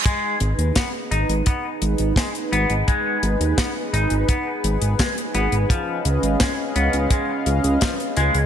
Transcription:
<<
  \new Staff \with { instrumentName = "Analog synth pad" } { \time 4/4 \key gis \minor \tempo 4 = 85 <dis' gis' b'>1~ | <dis' gis' b'>1 | <cis' dis'' eis''>1 | }
  \new Staff \with { instrumentName = "Clean electric guitar" } { \time 4/4 \key gis \minor gis8 r8 b8 dis'8 b8 r8 gis8 b8 | gis8 r8 b8 dis'8 b8 r8 gis8 b8 | eis8 r8 gis8 b8 gis8 r8 eis8 gis8 | }
  \new Staff \with { instrumentName = "Analog synth bass" } { \clef bass \time 4/4 \key gis \minor r8 gis,,16 dis,16 r8 gis,,16 gis,,16 r8 gis,,16 gis,,16 r8 gis,,16 gis,,16 | r8 gis,,16 dis,16 r8 gis,,16 gis,,16 r8 gis,,16 gis,,16 r8 gis,,16 gis,,16 | r8 cis,16 gis,,16 r8 cis,16 cis,16 r8 cis,16 cis,16 r8 cis,16 cis,16 | }
  \new DrumStaff \with { instrumentName = "Drums" } \drummode { \time 4/4 <hh bd>8 hh16 hh16 <hh bd sn>8 hh16 hh16 <hh bd>8 hh16 hh16 <hh bd sn>16 hh16 hh16 hh16 | <hh bd>8 hh16 hh16 <hh bd sn>8 hh16 hh16 <hh bd>8 hh16 hh16 <hh bd sn>16 hh16 hh16 hh16 | <hh bd>8 hh16 hh16 <hh bd sn>8 hh16 hh16 <hh bd>8 hh16 hh16 <hh bd sn>16 hh16 hh16 hh16 | }
>>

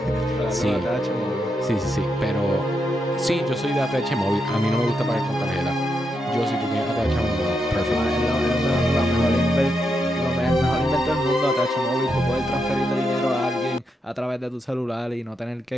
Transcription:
<<
  \new Staff \with { instrumentName = "Violin section" } { \time 4/4 \key des \major \tempo 4 = 69 c''1 | aes''8 bes''8 c'''8 bes''8 aes''4 ges''8 f''8 | ees''1 | g''8 bes''8 c'''8 bes''8 aes''4 f''8 aes''8 | }
  \new Staff \with { instrumentName = "Violin section" } { \time 4/4 \key des \major << { bes'2 bes'4 aes'4 | aes'4 f'4 aes'4 aes'4 | c''4 bes'8 c''8 des''4 des''4 | c''1 | } \\ { a'4 a'4 aes'4 bes'4 | aes'2 aes'4 f'4 | ges'2 aes'4 aes'4 | c'16 e'16 g'16 bes'16 g'16 e'16 c'16 e'16 aes16 c'16 f'16 aes'16 f'16 c'16 aes16 c'16 | } >> }
  \new Staff \with { instrumentName = "Viola section" } { \time 4/4 \key des \major << { ees'8 f'8 ees'8 ees'8 f'2 | f'4 ees'4 des'2 | c'8 ees'8 ges'4 f'8 ees'8 des'4 | g'2 f'2 | } \\ { a4 g4 f8 ees8 f8 ges8 | aes2 f8 f8 aes4 | ges4 bes2 aes4 | c'2 aes2 | } >> }
  \new Staff \with { instrumentName = "Cello section" } { \clef bass \time 4/4 \key des \major c2 des2~ | des1 | ees,2 f,2 | e,4 r4 f,4 r4 | }
  \new Staff \with { instrumentName = "Double bass section" } { \clef bass \time 4/4 \key des \major c,4 r4 des,4 r4 | r1 | ees,4 r4 f,,4 r4 | e,,4 r4 f,,4 r4 | }
>>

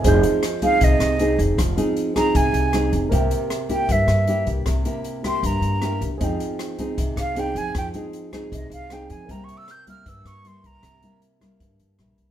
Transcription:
<<
  \new Staff \with { instrumentName = "Flute" } { \time 4/4 \key f \minor \tempo 4 = 156 r4. f''8 ees''4. r8 | r4. bes''8 aes''4. r8 | r4. g''8 e''4. r8 | r4. c'''8 bes''4. r8 |
r2 r8 f''8 g''8 aes''8 | g''8 r4. ees''8 f''8 g''8 aes''8 | \tuplet 3/2 { bes''8 des'''8 e'''8 } g'''8 f'''8 e'''8 des'''8 c'''8 bes''8~ | bes''4 r2. | }
  \new Staff \with { instrumentName = "Grand piano" } { \time 4/4 \key f \minor <aes' c'' ees'' g'''>1~ | <aes' c'' ees'' g'''>1 | <bes' c'' e'' g''>1~ | <bes' c'' e'' g''>1 |
<aes' c'' ees'' g''>1~ | <aes' c'' ees'' g''>1 | <bes' c'' e'' g''>1~ | <bes' c'' e'' g''>1 | }
  \new Staff \with { instrumentName = "Nylon-string guitar" } { \time 4/4 \key f \minor << { <c' ees' aes'>4 r8 <c' ees' aes'>4. <c' ees' aes'>4 | r8 <c' ees' aes'>4 <c' ees' aes'>4. <c' ees' aes'>4 | <bes e' g'>4 r8 <bes e' g'>4. <bes e' g'>4~ | <bes e' g'>8 <bes e' g'>4 <bes e' g'>4. <bes e' g'>8 r8 |
<c' ees' aes'>4. <c' ees' aes'>4. <c' ees' aes'>4~ | <c' ees' aes'>8 <c' ees' aes'>4 <c' ees' aes'>4. <c' ees' aes'>4 | <g bes e'>4 r8 <g bes e'>4. <g bes e'>4~ | <g bes e'>8 <g bes e'>4 <g bes e'>4. <g bes e'>4 | } \\ { f2 c2 | f2 c2 | c2 g,2 | c2 g,2 |
f2 c2 | f2 c2 | c2 g,2 | c2 g,2 | } >> }
  \new Staff \with { instrumentName = "Upright bass" } { \clef bass \time 4/4 \key f \minor f,,8 r4. c,8 c,4 f,,8 | f,,8 r4. c,8 c,4 f,,8 | c,8 r4. g,8 g,4 c,8 | c,8 r4. g,8 g,4 c,8 |
f,8 r4. c,8 c,4 f,8 | f,8 r4. c,8 c,4 f,8 | c,8 r4. g,8 g,4 c,8 | c,8 r4. g,8 g,8 bes,,8 c,8 | }
  \new DrumStaff \with { instrumentName = "Drums" } \drummode { \time 4/4 <hh bd>8 hh8 <hh ss>8 <hh bd>8 <hh bd>8 <hh ss>8 hh8 <hh bd>8 | <hh bd ss>8 hh8 hh8 <hh bd ss>8 <hh bd>8 hh8 <hh ss>8 <hh bd>8 | <hh bd>8 hh8 <hh ss>8 <hh bd>8 <hh bd>8 <hh ss>8 hh8 <hh bd>8 | <hh bd ss>8 hh8 hh8 <hh bd ss>8 <hh bd>8 hh8 <hh ss>8 <hh bd>8 |
<hh bd>8 hh8 <hh ss>8 <hh bd>8 <hh bd>8 <hh ss>8 hh8 <hh bd>8 | <hh bd ss>8 hh8 hh8 <hh bd ss>8 <hh bd>8 hh8 <hh ss>8 <hh bd>8 | <hh bd>8 hh8 <hh ss>8 <hh bd>8 <hh bd>8 <hh ss>8 hh8 <hh bd>8 | <hh bd ss>8 hh8 hh8 <hh bd ss>8 <hh bd>8 hh8 <hh ss>8 <hh bd>8 | }
>>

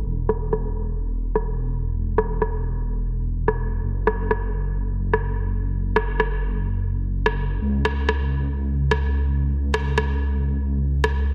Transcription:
<<
  \new Staff \with { instrumentName = "Detuned saw bass" } { \clef bass \time 4/4 \key cis \dorian \tempo 4 = 127 e,,1~ | e,,1 | fis,,1~ | fis,,1 |
cis,1~ | cis,1 | }
  \new DrumStaff \with { instrumentName = "Drums" } \drummode { \time 4/4 r8 ss8 ss4 r8. ss16 r4 | r8 ss8 ss4 r4 r16 ss8. | r8 ss8 ss4 r8. ss16 r4 | r8 ss8 ss4 r4 r16 ss8. |
r8 ss8 ss4 r8. ss16 r4 | r8 ss8 ss4 r4 r16 ss8. | }
>>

